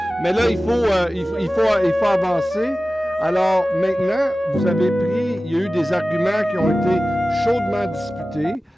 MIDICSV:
0, 0, Header, 1, 3, 480
1, 0, Start_track
1, 0, Tempo, 1036269
1, 184, Time_signature, 4, 2, 24, 8
1, 3960, End_track
2, 0, Start_track
2, 0, Title_t, "Clarinet"
2, 0, Program_c, 0, 71
2, 0, Note_on_c, 0, 80, 102
2, 48, Note_on_c, 0, 78, 69
2, 55, Note_off_c, 0, 80, 0
2, 194, Note_off_c, 0, 78, 0
2, 527, Note_on_c, 0, 70, 62
2, 682, Note_on_c, 0, 73, 77
2, 689, Note_off_c, 0, 70, 0
2, 1152, Note_off_c, 0, 73, 0
2, 1160, Note_on_c, 0, 75, 82
2, 1637, Note_on_c, 0, 73, 77
2, 1644, Note_off_c, 0, 75, 0
2, 2125, Note_on_c, 0, 71, 83
2, 2132, Note_off_c, 0, 73, 0
2, 2512, Note_off_c, 0, 71, 0
2, 2606, Note_on_c, 0, 75, 87
2, 3090, Note_on_c, 0, 77, 88
2, 3097, Note_off_c, 0, 75, 0
2, 3882, Note_off_c, 0, 77, 0
2, 3960, End_track
3, 0, Start_track
3, 0, Title_t, "Grand piano"
3, 0, Program_c, 1, 0
3, 0, Control_c, 1, 64, 127
3, 0, Note_on_c, 1, 40, 45
3, 0, Note_on_c, 1, 52, 42
3, 0, Note_on_c, 1, 56, 39
3, 0, Note_on_c, 1, 66, 41
3, 0, Note_on_c, 1, 74, 48
3, 170, Note_off_c, 1, 40, 0
3, 174, Note_on_c, 1, 39, 39
3, 177, Note_off_c, 1, 52, 0
3, 180, Note_on_c, 1, 51, 38
3, 182, Note_off_c, 1, 56, 0
3, 187, Note_on_c, 1, 54, 39
3, 189, Control_c, 1, 64, 0
3, 191, Note_off_c, 1, 66, 0
3, 192, Note_on_c, 1, 65, 40
3, 196, Note_off_c, 1, 74, 0
3, 197, Note_on_c, 1, 73, 49
3, 262, Control_c, 1, 64, 127
3, 2095, Note_off_c, 1, 51, 0
3, 2098, Note_off_c, 1, 39, 0
3, 2102, Note_on_c, 1, 44, 46
3, 2102, Note_on_c, 1, 51, 38
3, 2105, Note_off_c, 1, 54, 0
3, 2105, Note_on_c, 1, 59, 42
3, 2106, Note_on_c, 1, 66, 38
3, 2107, Note_off_c, 1, 65, 0
3, 2108, Control_c, 1, 64, 0
3, 2110, Note_off_c, 1, 73, 0
3, 2110, Note_on_c, 1, 71, 47
3, 2200, Control_c, 1, 64, 127
3, 3052, Note_off_c, 1, 44, 0
3, 3054, Note_on_c, 1, 37, 48
3, 3055, Note_off_c, 1, 51, 0
3, 3059, Note_on_c, 1, 44, 43
3, 3060, Note_off_c, 1, 59, 0
3, 3062, Note_on_c, 1, 51, 44
3, 3065, Note_off_c, 1, 66, 0
3, 3067, Note_off_c, 1, 71, 0
3, 3067, Note_on_c, 1, 59, 41
3, 3069, Control_c, 1, 64, 0
3, 3072, Note_on_c, 1, 65, 42
3, 3078, Note_on_c, 1, 70, 46
3, 3139, Control_c, 1, 64, 127
3, 3546, Note_on_c, 1, 71, 39
3, 3671, Note_on_c, 1, 73, 42
3, 3772, Note_off_c, 1, 71, 0
3, 3794, Note_on_c, 1, 75, 39
3, 3875, Note_off_c, 1, 73, 0
3, 3911, Note_on_c, 1, 77, 46
3, 3938, Note_off_c, 1, 75, 0
3, 3960, Note_off_c, 1, 37, 0
3, 3960, Note_off_c, 1, 44, 0
3, 3960, Note_off_c, 1, 51, 0
3, 3960, Note_off_c, 1, 59, 0
3, 3960, Note_off_c, 1, 65, 0
3, 3960, Note_off_c, 1, 70, 0
3, 3960, Note_off_c, 1, 77, 0
3, 3960, End_track
0, 0, End_of_file